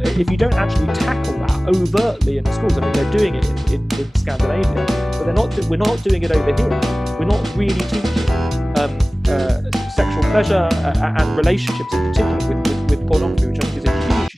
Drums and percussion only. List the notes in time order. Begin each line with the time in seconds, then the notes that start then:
0.04 snare
0.16 high tom
0.28 mid tom
0.40 floor tom
0.52 kick, closed hi-hat
0.75 kick, closed hi-hat
1.00 finger snap, snare, closed hi-hat
1.24 closed hi-hat
1.49 kick, closed hi-hat
1.73 closed hi-hat
1.85 closed hi-hat
1.97 finger snap, snare, closed hi-hat
2.21 kick, closed hi-hat
2.46 kick, closed hi-hat
2.69 kick, closed hi-hat
2.94 finger snap, snare, closed hi-hat
3.18 closed hi-hat
3.42 kick, closed hi-hat
3.56 snare
3.67 kick, closed hi-hat
3.90 finger snap, snare, closed hi-hat
4.15 kick, closed hi-hat
4.28 snare
4.39 kick, closed hi-hat
4.63 kick, closed hi-hat
4.88 finger snap, snare, closed hi-hat
5.12 closed hi-hat
5.37 kick, closed hi-hat
5.50 snare
5.62 closed hi-hat
5.85 finger snap, snare, closed hi-hat
5.97 closed hi-hat
6.09 kick, closed hi-hat
6.22 snare
6.34 kick, closed hi-hat
6.57 kick, closed hi-hat
6.82 finger snap, snare, closed hi-hat
7.06 closed hi-hat
7.31 kick, snare
7.44 snare
7.68 snare
7.80 finger snap, snare
7.92 snare
8.04 snare
8.16 snare
8.27 kick, closed hi-hat
8.51 closed hi-hat
8.76 finger snap, snare, closed hi-hat
9.00 kick, closed hi-hat
9.25 kick, closed hi-hat
9.38 snare
9.49 kick, closed hi-hat
9.73 finger snap, snare, closed hi-hat
9.98 kick, closed hi-hat
10.22 kick, closed hi-hat
10.46 closed hi-hat
10.71 finger snap, snare, closed hi-hat
10.95 kick, closed hi-hat
11.19 kick, closed hi-hat
11.44 kick, closed hi-hat
11.67 finger snap, snare, closed hi-hat
11.91 closed hi-hat
12.16 kick, closed hi-hat
12.40 closed hi-hat
12.65 finger snap, snare, closed hi-hat
12.89 kick, closed hi-hat
13.13 kick, closed hi-hat
13.38 kick, closed hi-hat
13.61 finger snap, snare, closed hi-hat
13.86 kick, closed hi-hat
14.00 snare
14.10 kick, snare, crash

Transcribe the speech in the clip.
if you don't actually tackle that overtly in schools i mean they're doing it in, in, in scandinavia but they're not we're not doing it over here we're not really teaching um, uh, sexual pleasure uh, and relationships in particular with, with, with pornography, which I think is a huge,